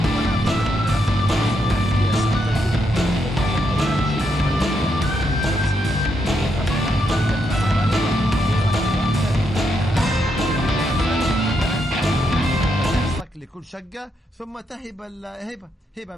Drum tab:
CC |----------------|----------------|----------------|----------------|
HH |o---o---o---o---|o---o---o---o---|o---o---o---o---|o---o---o---o---|
SD |----o-------o---|----o-------o---|----o-------o---|----o-------oo--|
BD |o-o---o---o-----|o-o---o---o-----|o-o---o---o-----|o-o---o---o-----|

CC |----------------|----------------|x---------------|----------------|
HH |o---o---o---o---|o---o---o---o---|----o---o---o---|o---o---o---o---|
SD |----o-------o---|----o-------o---|----o-------o---|----oo------o---|
BD |o-o---o---o-----|o-o---o---o-----|o------o--o--o--|o------o--o--o--|